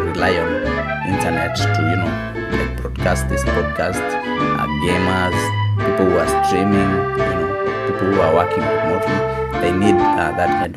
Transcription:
Already playing: upright bass F2
0.04 accordion A4
0.16 upright bass E2, steel-string acoustic guitar E3 B3 D4 G#4, accordion G#4
0.28 accordion A4
0.41 accordion B4
0.47 steel-string acoustic guitar B3 D4 G#4
0.53 accordion C5
0.62 upright bass D2, steel-string acoustic guitar E3 B3 D4 G#4, accordion D5
0.76 accordion E5
0.87 accordion G5
1.00 accordion A5
1.09 upright bass B1, steel-string acoustic guitar E3 B3 D4 G#4, accordion G#5
1.19 accordion A5
1.30 accordion G#5
1.34 accordion F5
1.48 accordion E5
1.56 upright bass G#1, steel-string acoustic guitar E3 B3 D4 G#4, accordion F5
2.04 upright bass A1, steel-string acoustic guitar E3 A3 C4 E4 A4
2.35 steel-string acoustic guitar C4 E4 A4
2.50 upright bass B1, steel-string acoustic guitar E3 A3 C4 E4 A4
2.98 upright bass C2, steel-string acoustic guitar E3 A3 C4 E4 A4
3.30 accordion C#5
3.44 upright bass D2, steel-string acoustic guitar E3 A3 C4 E4 A4, accordion D5
3.74 accordion E5, muted upright bass stroke
3.90 upright bass E2, steel-string acoustic guitar E3 B3 D4, accordion F5
3.94 steel-string acoustic guitar G#4
4.09 accordion G#5
4.23 steel-string acoustic guitar B3 D4 G#4, accordion B5
4.36 upright bass D2, steel-string acoustic guitar E3, accordion D6
4.40 steel-string acoustic guitar B3 D4 G#4
4.67 accordion B5
4.84 upright bass B2, steel-string acoustic guitar E3 B3 D4 G#4
5.32 upright bass G#2, steel-string acoustic guitar E3 B3 D4 G#4
5.77 upright bass A2, steel-string acoustic guitar E3 A3 C4 E4 A4, accordion G4
5.83 vibraphone E5
6.09 steel-string acoustic guitar C4 E4 A4
6.24 upright bass D2, steel-string acoustic guitar E3 A3 C4 E4 A4, vibraphone G5
6.58 vibraphone F5
6.71 upright bass C2, steel-string acoustic guitar E3 A3 C4 E4 A4
7.17 upright bass B1, steel-string acoustic guitar E3 A3 C4 E4 A4, vibraphone E5
7.48 vibraphone D5, muted upright bass stroke
7.64 upright bass A1, steel-string acoustic guitar E3 A3 C4 E4 A4, vibraphone C5
7.94 steel-string acoustic guitar C4 E4 A4
8.10 upright bass G1, steel-string acoustic guitar E3 A3 C4 E4 A4, accordion A4
8.17 vibraphone C5
8.48 vibraphone D5
8.58 upright bass A1, steel-string acoustic guitar E3 A3 C4 E4 A4
8.65 vibraphone E5
9.05 upright bass C2, steel-string acoustic guitar E3 A3 C4 E4 A4
9.52 upright bass D2, steel-string acoustic guitar D3 A3 D4 F4 A4, accordion F4, vibraphone F5
9.82 steel-string acoustic guitar D4 F4 A4, vibraphone G5
9.98 upright bass E2, steel-string acoustic guitar D3 A3 D4 F4 A4, vibraphone A5
10.29 vibraphone G5, muted upright bass stroke
10.46 upright bass F2, steel-string acoustic guitar D3 A3 D4 F4 A4

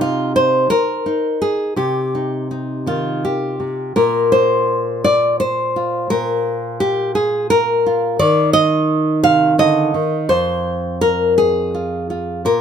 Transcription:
Already playing: nylon-string guitar C3 D#4
0.01 nylon-string guitar F4
0.36 nylon-string guitar C5
0.70 nylon-string guitar A#4, muted nylon-string guitar stroke
1.06 nylon-string guitar D#4
1.42 nylon-string guitar G#4
1.76 nylon-string guitar C3 G4
2.15 nylon-string guitar D#4
2.51 nylon-string guitar D#4
2.86 nylon-string guitar D#3 F4
3.25 nylon-string guitar G4
3.60 nylon-string guitar C3
3.96 nylon-string guitar A#2 A#4
4.32 nylon-string guitar C5
5.04 nylon-string guitar D5
5.40 nylon-string guitar C5
5.76 nylon-string guitar F4
6.10 nylon-string guitar A#2 A#4
6.80 nylon-string guitar G4
7.15 nylon-string guitar G#4
7.50 nylon-string guitar A#4
7.86 nylon-string guitar F4
8.19 nylon-string guitar D#3 D5
8.53 nylon-string guitar D#5
9.23 nylon-string guitar C3 F5
9.58 nylon-string guitar D3 D#5
9.94 nylon-string guitar D#3
10.29 nylon-string guitar F2 C5
11.01 nylon-string guitar A#4
11.38 nylon-string guitar G#4
11.74 nylon-string guitar F4
12.10 nylon-string guitar F4
12.45 nylon-string guitar A#2 A#4

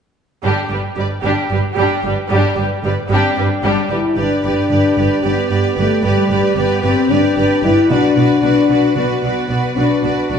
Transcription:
0.43 double bass section G1, cello section G2, viola section G3 G4, violin section D4 G4
0.70 double bass section G1, cello section G2, viola section G3 G4, violin section G4 B4
0.96 double bass section G1, cello section G2, viola section G3 G4, violin section B4 D5
1.23 double bass section G1, cello section G2, viola section G3 G4, violin section D4 G4
1.50 double bass section G1, cello section G2, viola section G3 G4, violin section G4 B4
1.76 double bass section G1, cello section G2, viola section G3 G4, violin section D4 G4
2.03 double bass section G1, cello section G2, viola section G3 G4
2.08 violin section G4 B4
2.30 double bass section G1, cello section G2, viola section G3 G4
2.34 violin section D4 G4
2.56 double bass section G1, cello section G2, viola section G3 G4, violin section G4
2.61 violin section B4
2.83 double bass section G1, cello section G2, viola section G3 G4, violin section B4 D5
3.09 double bass section G1, cello section G2, viola section G3 G4, french horn section C4, violin section D4 G4
3.36 double bass section G1, cello section G2, viola section G3 G4, french horn section D4, violin section G4 B4
3.63 double bass section G1, cello section G2, viola section G3 G4, violin section D4 G4
3.90 double bass section G1, cello section G2, viola section G3 G4, french horn section E4, violin section G4 B4
4.16 double bass section G1, cello section G2, french horn section D4, viola section G4, violin section B4 D5
4.42 double bass section G1, cello section G2, viola section G4, violin section B4 D5
4.69 double bass section G1, cello section G2, viola section G4, violin section B4 D5
4.96 double bass section G1, cello section G2, viola section G4, violin section B4 D5
5.23 double bass section G1, cello section G2, french horn section B3, viola section G4, violin section B4 D5
5.49 double bass section G1, cello section G2, viola section G4, violin section B4 D5
5.76 double bass section G1, cello section G2, french horn section A3, viola section G4, violin section B4 D5
6.01 double bass section G1, cello section G2, french horn section G3, violin section B4 D5
6.05 viola section G4
6.29 double bass section G1, cello section G2, viola section G4, violin section B4 D5
6.56 double bass section G1, cello section G2, french horn section B3, viola section G4, violin section B4 D5
6.82 double bass section G1, cello section G2, french horn section C4, viola section G4, violin section B4 D5
7.07 double bass section G1, cello section G2, french horn section D4, viola section G4, violin section B4 D5
7.36 double bass section G1, cello section G2, viola section G4, violin section B4 D5
7.62 double bass section G1, cello section G2, french horn section E4, viola section G4, violin section B4 D5
7.89 double bass section B1, cello section B2, french horn section D4, viola section F#4, violin section B4 D5
8.16 double bass section B1, cello section B2, viola section F#4, violin section B4 D5
8.42 double bass section B1, cello section B2, viola section F#4, violin section B4 D5
8.69 double bass section B1, cello section B2, viola section F#4, violin section B4 D5
8.96 double bass section B1, cello section B2, french horn section B3, viola section F#4, violin section B4 D5
9.22 double bass section B1, cello section B2, viola section F#4, violin section D5
9.27 violin section B4
9.48 double bass section B1, cello section B2, viola section F#4, violin section D5
9.52 violin section B4
9.75 double bass section B1, cello section B2, french horn section D4, viola section F#4, violin section D5
9.80 violin section B4
10.03 double bass section B1, cello section B2, viola section F#4, violin section B4 D5
10.29 double bass section B1, cello section B2, viola section F#4, violin section B4 D5

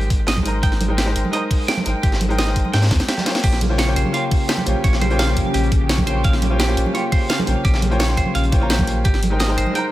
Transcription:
Already playing: grand piano G#3 D#4 A#4 C5 G5
0.01 closed hi-hat
0.10 sub bass G#1, kick, closed hi-hat
0.27 clean electric guitar D#5, snare, closed hi-hat
0.36 kick, high conga
0.43 grand piano G#3 D#4 A#4 C5, closed hi-hat
0.48 grand piano A#5
0.63 sub bass G#1, clean electric guitar G5, kick, closed hi-hat
0.72 snare
0.81 closed hi-hat, high conga
0.88 grand piano G#3 D#4 A#4 C5 G5
0.98 clean electric guitar G4, snare, closed hi-hat
1.06 grand piano G#3 D#4 A#4 C5 G5
1.16 sub bass G#1, closed hi-hat
1.25 high conga
1.31 grand piano G#3 D#4 A#4 C5, clean electric guitar D#5, closed hi-hat
1.36 grand piano A#5
1.51 kick, closed hi-hat, open hi-hat
1.68 clean electric guitar G5, snare, closed hi-hat
1.77 high conga
1.84 sub bass G#1, grand piano G#3 D#4 A#4 C5, closed hi-hat
1.89 grand piano G5
2.03 sub bass G#1, clean electric guitar G4, kick, closed hi-hat
2.12 snare
2.21 closed hi-hat, high conga
2.29 grand piano G#3 D#4 A#4 C5 G5, closed hi-hat
2.38 clean electric guitar D#5, snare, closed hi-hat
2.45 grand piano G#3 D#4 A#4 C5, snare
2.50 grand piano G5
2.56 sub bass G#1, kick, closed hi-hat
2.65 high conga
2.73 sub bass G#2, clean electric guitar G5, snare, closed hi-hat
2.82 snare, closed hi-hat
2.87 snare, closed hi-hat
2.91 sub bass D#2, kick, snare, closed hi-hat
3.00 snare
3.08 clean electric guitar G4, snare, closed hi-hat
3.17 snare, closed hi-hat, high conga
3.24 grand piano A#3 F4 C5 C#5, snare, closed hi-hat
3.29 grand piano G5
3.35 snare, closed hi-hat
3.44 sub bass A#1, analog synth pad C#3 G4, clean electric guitar G4, kick, closed hi-hat, crash
3.53 snare
3.61 closed hi-hat, high conga
3.69 grand piano A#3 F4 C5 C#5 G5
3.78 clean electric guitar C#5, snare, closed hi-hat
3.86 grand piano A#3 F4 C5 C#5 G5
3.96 sub bass A#1, clean electric guitar C5, closed hi-hat
4.05 high conga
4.12 grand piano A#3 C#4 F4 C6, clean electric guitar F5, closed hi-hat
4.16 grand piano G5
4.31 kick, closed hi-hat, open hi-hat
4.49 clean electric guitar G4, snare, closed hi-hat
4.57 high conga
4.64 sub bass A#1, grand piano A#3 F4 C5 C#5, closed hi-hat
4.69 grand piano G5
4.84 sub bass A#1, clean electric guitar C#5, kick, closed hi-hat
4.93 snare
5.01 clean electric guitar C5, closed hi-hat, high conga
5.09 grand piano A#3 F4 C5 C#5 G5, closed hi-hat
5.19 clean electric guitar F5, snare, closed hi-hat
5.26 grand piano A#3 C#4 F4 C5, snare
5.31 grand piano G5
5.37 sub bass A#1, kick, closed hi-hat
5.45 high conga
5.54 sub bass A#1, clean electric guitar G4, closed hi-hat
5.63 closed hi-hat
5.72 sub bass A#1, kick, closed hi-hat
5.89 clean electric guitar C#5, snare, closed hi-hat
5.98 kick, high conga
6.05 grand piano A#3 C#4 F4 C6, clean electric guitar C5, closed hi-hat
6.09 grand piano G5
6.24 sub bass A#1, clean electric guitar F5, kick, closed hi-hat
6.33 snare
6.42 closed hi-hat, high conga
6.50 grand piano A#3 F4 C5 C#5 G5
6.59 clean electric guitar G4, snare, closed hi-hat
6.67 grand piano A#3 F4 C5 C#5 G5
6.77 sub bass A#1, closed hi-hat
6.86 high conga
6.92 grand piano A#3 C#4 F4 C6, clean electric guitar C#5, closed hi-hat
6.97 grand piano G5
7.12 clean electric guitar C5, kick, closed hi-hat, open hi-hat
7.29 clean electric guitar F5, snare, closed hi-hat
7.39 high conga
7.45 sub bass A#1, grand piano A#3 C#4 F4 C5, closed hi-hat
7.50 grand piano G5
7.65 sub bass A#1, clean electric guitar G4, kick, closed hi-hat
7.74 snare
7.82 closed hi-hat, high conga
7.90 grand piano A#3 F4 C5 C#5 G5, closed hi-hat
8.00 clean electric guitar C#5, snare, closed hi-hat
8.06 grand piano A#3 C#4 F4 C6, snare
8.11 grand piano G5
8.17 sub bass A#1, clean electric guitar C5, kick, closed hi-hat
8.26 high conga
8.35 sub bass A#1, clean electric guitar F5, closed hi-hat
8.43 closed hi-hat
8.51 sub bass A#1, grand piano A#3 F4 C5 C#5 G5, kick, closed hi-hat
8.60 grand piano A#3 F4 C5 C#5 A#5
8.70 clean electric guitar G4, snare, closed hi-hat
8.78 grand piano A#3 F4 C5 C#5 G5, kick, high conga
8.87 closed hi-hat
9.05 sub bass G#1, clean electric guitar G4, kick, closed hi-hat
9.14 snare
9.23 closed hi-hat, high conga
9.30 grand piano G#3 D#4 A#4 C5 G5
9.40 clean electric guitar D#5, snare, closed hi-hat
9.48 grand piano G#3 D#4 A#4 C5 G5
9.58 sub bass G#1, clean electric guitar C5, closed hi-hat
9.67 high conga
9.73 grand piano G#3 D#4 A#4 C5, clean electric guitar G5, closed hi-hat
9.78 grand piano A#5

